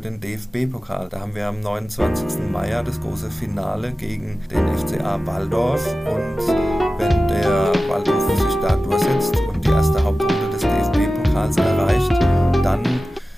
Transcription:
1.99 upright bass D#2, grand piano F3 A#3 D4 D#4 G4
4.54 upright bass D#2, grand piano F3 A#3 D4 D#4 G4
5.51 grand piano F4 A#4
5.73 grand piano G4 C5
5.85 grand piano G4 D5
6.06 grand piano A#4 D#5
6.16 grand piano G4 C5
6.37 grand piano F4 A#4
6.47 upright bass F#1, grand piano F#3 A3 C#4 E4 F#4 E5, hollow-body jazz guitar E4
6.57 grand piano G#4
6.71 grand piano G#5
6.80 hollow-body jazz guitar F#4, grand piano B5
7.02 hollow-body jazz guitar F4
7.11 upright bass D#2, kick, closed hi-hat
7.43 hollow-body jazz guitar G4, closed hi-hat
7.65 hollow-body jazz guitar G#4
7.74 snare, closed hi-hat
8.05 grand piano F3 A#3 D4 D#4 G4, hollow-body jazz guitar G4, closed hi-hat
8.27 upright bass G2, hollow-body jazz guitar A#4
8.38 hollow-body jazz guitar G4, kick, closed hi-hat
8.69 upright bass F2, kick, closed hi-hat
8.92 hollow-body jazz guitar G#4
9.02 grand piano F3 A#3 D4 D#4 G4, snare, closed hi-hat
9.33 hollow-body jazz guitar A#4, kick, closed hi-hat
9.54 upright bass E2
9.65 upright bass D#2, hollow-body jazz guitar G4, kick, closed hi-hat
9.97 upright bass D2, closed hi-hat
10.20 hollow-body jazz guitar G4
10.29 snare, closed hi-hat
10.61 upright bass A#1, grand piano F3 A#3 D#4 G4 D5, hollow-body jazz guitar F4, closed hi-hat
10.93 hollow-body jazz guitar D#4, kick, closed hi-hat
11.25 upright bass D2, kick, closed hi-hat
11.57 upright bass F#1, grand piano F#3 A3 C#4 E4 G#4, hollow-body jazz guitar E4, snare, closed hi-hat
11.89 hollow-body jazz guitar F#4, kick, closed hi-hat
12.11 hollow-body jazz guitar F4, kick
12.20 upright bass F1, grand piano F3 G#3 C4 D#4 G4, kick, closed hi-hat
12.54 hollow-body jazz guitar G4, closed hi-hat
12.74 hollow-body jazz guitar G#4
12.85 snare, closed hi-hat

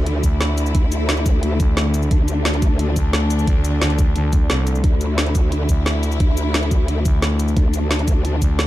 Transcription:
Already playing: wobble bass D2, string section D3 A3 E4
0.06 closed hi-hat
0.24 fm bass D2, kick, closed hi-hat, cabasa
0.41 snare, closed hi-hat
0.58 closed hi-hat, cabasa
0.66 cabasa
0.75 wobble bass D2, kick, closed hi-hat
0.92 closed hi-hat, cabasa
1.09 snare, closed hi-hat
1.17 closed hi-hat
1.26 kick, closed hi-hat, cabasa
1.43 closed hi-hat
1.60 fm bass D2, kick, closed hi-hat, cabasa
1.77 snare, closed hi-hat
1.94 closed hi-hat, cabasa
2.03 cabasa
2.11 wobble bass D2, string section D4, kick, closed hi-hat
2.28 closed hi-hat, cabasa
2.45 snare, closed hi-hat
2.54 closed hi-hat
2.62 kick, closed hi-hat, cabasa
2.79 closed hi-hat
2.96 fm bass D2, kick, closed hi-hat, cabasa
3.13 snare, closed hi-hat
3.30 closed hi-hat, cabasa
3.39 cabasa
3.47 fm bass D2, kick, closed hi-hat
3.65 closed hi-hat, cabasa
3.82 fm bass D2, snare, closed hi-hat
3.90 closed hi-hat
3.99 kick, closed hi-hat, cabasa
4.16 fm bass D2, closed hi-hat
4.33 kick, closed hi-hat, cabasa
4.50 fm bass C2, snare, closed hi-hat
4.67 closed hi-hat, cabasa
4.75 cabasa
4.84 wobble bass D2, string section E4, kick, closed hi-hat
5.01 closed hi-hat, cabasa
5.18 snare, closed hi-hat
5.26 closed hi-hat
5.35 kick, closed hi-hat, cabasa
5.52 closed hi-hat
5.69 fm bass D2, kick, closed hi-hat, cabasa
5.86 snare, closed hi-hat
6.03 closed hi-hat, cabasa
6.12 cabasa
6.20 wobble bass D2, kick, closed hi-hat
6.37 closed hi-hat, cabasa
6.54 snare, closed hi-hat
6.63 closed hi-hat
6.71 kick, closed hi-hat, cabasa
6.88 closed hi-hat
7.05 fm bass D2, kick, closed hi-hat, cabasa
7.22 snare, closed hi-hat
7.39 closed hi-hat, cabasa
7.48 cabasa
7.57 wobble bass D2, string section D4, kick, closed hi-hat
7.74 closed hi-hat, cabasa
7.91 snare, closed hi-hat
7.99 closed hi-hat
8.08 kick, closed hi-hat, cabasa
8.25 closed hi-hat
8.42 fm bass D2, kick, closed hi-hat, cabasa
8.59 snare, closed hi-hat

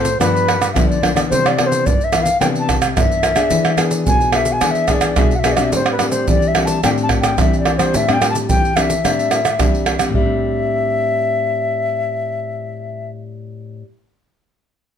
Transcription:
Already playing: nylon-string guitar A2
0.00 flute C5
0.05 pandeiro, maracas
0.20 nylon-string guitar G2 F3 B3 D4, flute B4, pandeiro, tamborim, maracas, surdo
0.36 pandeiro, maracas
0.48 pandeiro, tamborim
0.62 pandeiro, tamborim, maracas
0.73 nylon-string guitar D3 F3 B3 D4, flute E5 F5, pandeiro, tamborim, maracas, surdo
0.89 flute D5, pandeiro, maracas
1.02 nylon-string guitar F3 B3 D4, pandeiro, tamborim
1.15 nylon-string guitar E3 B3 D4, flute D5, pandeiro, tamborim, maracas
1.30 nylon-string guitar C3, flute C5, pandeiro, maracas, surdo
1.46 flute D5, pandeiro, tamborim, maracas
1.59 nylon-string guitar E3 B3 D4, pandeiro, tamborim
1.66 flute C5
1.72 pandeiro, maracas
1.86 nylon-string guitar G2, flute D5, pandeiro, maracas, surdo
2.01 flute E5, pandeiro, maracas
2.13 nylon-string guitar E3 B3 D4, pandeiro, tamborim, maracas
2.22 flute F5, pandeiro, maracas
2.40 nylon-string guitar C3 E3 B3 D4, flute G5, pandeiro, tamborim, maracas, surdo
2.55 flute A5, pandeiro, maracas
2.69 pandeiro, tamborim, maracas, surdo
2.82 pandeiro, tamborim, maracas
2.96 nylon-string guitar G2 E3 B3 D4, flute E5, pandeiro, tamborim, maracas, surdo
3.12 pandeiro, maracas
3.23 pandeiro, tamborim, maracas
3.36 nylon-string guitar B3 D4 G#4, pandeiro, tamborim, maracas
3.50 nylon-string guitar E3, pandeiro, maracas, surdo
3.65 pandeiro, tamborim, maracas
3.77 nylon-string guitar B3 D4 G#4, pandeiro, tamborim, maracas
3.91 pandeiro, maracas
4.06 nylon-string guitar B2, flute G#5, pandeiro, maracas, surdo
4.21 pandeiro, maracas
4.32 nylon-string guitar B3 D4 G#4, flute E5, pandeiro, tamborim
4.45 pandeiro, maracas
4.52 flute G#5
4.61 nylon-string guitar E3 B3 D4 G#4, pandeiro, tamborim, maracas, surdo
4.71 flute E5
4.75 pandeiro, maracas
4.88 nylon-string guitar B3 D4 G#4, flute E5, pandeiro, tamborim, maracas, surdo
4.94 flute D5
5.01 pandeiro, tamborim, maracas
5.16 nylon-string guitar B2 B3 D4 G#4, flute E5, pandeiro, tamborim, maracas, surdo
5.31 pandeiro, maracas
5.35 flute E5 F#5
5.44 nylon-string guitar B3 D4 G#4, pandeiro, tamborim, maracas
5.52 flute D5 E5
5.57 nylon-string guitar G3 C4 D4, pandeiro, tamborim, maracas
5.72 nylon-string guitar A2, flute C5, pandeiro, maracas, surdo
5.86 pandeiro, tamborim, maracas
5.92 flute B4
5.99 nylon-string guitar G3 C4 D4, pandeiro, tamborim, maracas
6.11 flute C5, pandeiro, maracas
6.28 nylon-string guitar E3, flute D5, pandeiro, maracas, surdo
6.42 pandeiro, maracas
6.48 flute E5
6.55 nylon-string guitar G3 C4 D4, pandeiro, tamborim
6.65 flute A5, pandeiro, maracas
6.84 nylon-string guitar A2 G3 C4 D4, flute G5, pandeiro, tamborim, maracas, surdo
6.98 pandeiro, maracas
7.03 flute A5
7.09 pandeiro, tamborim, surdo
7.20 flute G5, pandeiro, tamborim, maracas
7.38 nylon-string guitar E3 G3 C4 D4, flute E5, pandeiro, tamborim, maracas, surdo
7.53 pandeiro, maracas
7.60 flute D5
7.65 pandeiro, tamborim
7.78 nylon-string guitar G3 C4 D4, flute C5, pandeiro, tamborim, maracas
7.94 nylon-string guitar A2, flute E5, pandeiro, maracas, surdo
8.09 nylon-string guitar G3 C4 D4, pandeiro, tamborim, maracas
8.13 flute G5
8.21 nylon-string guitar G3 C4 D4, pandeiro, tamborim, maracas
8.30 flute A5
8.35 pandeiro, maracas
8.49 nylon-string guitar E3, flute G5, pandeiro, maracas, surdo
8.65 pandeiro, maracas
8.76 nylon-string guitar G3 C4 D4, flute E5, pandeiro, tamborim, maracas
8.90 pandeiro, maracas
9.04 nylon-string guitar A2 G3 C4 D4, pandeiro, tamborim, maracas, surdo
9.19 pandeiro, maracas
9.31 pandeiro, tamborim, maracas
9.45 pandeiro, tamborim, maracas
9.59 nylon-string guitar E3 G3 C4 D4, pandeiro, tamborim, maracas, surdo
9.74 pandeiro, maracas
9.86 pandeiro, tamborim
9.99 nylon-string guitar G3 C4 D4, pandeiro, tamborim, maracas
10.10 nylon-string guitar A2
10.14 nylon-string guitar G3, flute E5, surdo
10.20 nylon-string guitar C4
10.25 nylon-string guitar D4

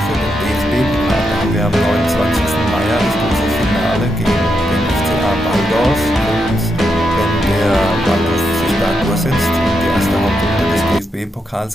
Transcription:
Already playing: fretless electric bass G1, overdriven electric guitar G2 D3 G3
0.14 fretless electric bass D2, overdriven electric guitar D3 A3 D4, kick, open hi-hat
0.46 fretless electric bass D2, overdriven electric guitar D3 A3 D4, snare
0.78 mid tom
0.94 kick
1.09 fretless electric bass A1, overdriven electric guitar A2 E3 A3, kick, crash
1.41 fretless electric bass A1, overdriven electric guitar A2 E3, ride
1.73 fretless electric bass E2, overdriven electric guitar E3 B3 E4, snare, ride
2.04 ride
2.36 fretless electric bass D#2, overdriven electric guitar D#3 A#3 D#4, kick, ride
2.67 ride
2.99 fretless electric bass A1, overdriven electric guitar A2 E3 A3, snare, ride
3.31 fretless electric bass D2, overdriven electric guitar D3 A3 D4, kick, ride
3.62 fretless electric bass A1, overdriven electric guitar A2 E3 A3, kick, ride
3.94 fretless electric bass A1, overdriven electric guitar A2 E3, ride
4.25 fretless electric bass E2, overdriven electric guitar E3 B3 E4, snare, ride
4.58 ride
4.88 fretless electric bass D#2, overdriven electric guitar D#3 A#3 D#4, kick, ride
5.22 ride
5.51 fretless electric bass A1, overdriven electric guitar A2 E3 A3, snare, ride
5.83 fretless electric bass D2, overdriven electric guitar D3 A3 D4, kick, ride
6.02 snare
6.15 fretless electric bass A1, overdriven electric guitar A2 E3 A3, kick, ride
6.48 fretless electric bass A1, overdriven electric guitar A2 E3, ride
6.79 fretless electric bass E2, overdriven electric guitar E3 B3 E4, snare, ride
6.96 snare
7.11 ride
7.41 fretless electric bass G1, overdriven electric guitar G2 D3 G3, kick, ride
7.73 fretless electric bass A1, overdriven electric guitar A2 E3 A3, kick, ride
8.05 fretless electric bass E2, overdriven electric guitar E3 B3 E4, snare, ride
8.38 ride
8.55 snare
8.69 fretless electric bass A1, overdriven electric guitar A2 E3 A3, snare
9.01 fretless electric bass A1, overdriven electric guitar A2 E3, snare
9.32 fretless electric bass E2, overdriven electric guitar E3 B3 E4, snare
9.65 snare
9.95 fretless electric bass G1, overdriven electric guitar G2 D3 G3, mid tom
10.11 mid tom
10.27 fretless electric bass A1, overdriven electric guitar A2 E3 A3, mid tom
10.43 kick
10.58 fretless electric bass E2, overdriven electric guitar E3 B3 E4, kick
10.76 snare
10.92 snare

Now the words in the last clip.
für den DFB-Pokal. Da haben wir am 29. Mai das große Finale gegen den FCA Waldorf und wenn der Waldhof sich da durchsetzt und die erste Hauptrunde des DFB-Pokals